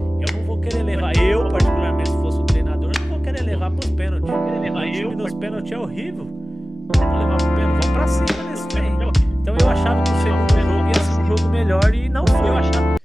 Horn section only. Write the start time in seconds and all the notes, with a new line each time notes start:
6.94 F3 A3 C4 F4
9.60 G3 D4 E4 G4
12.27 A3 F4 A4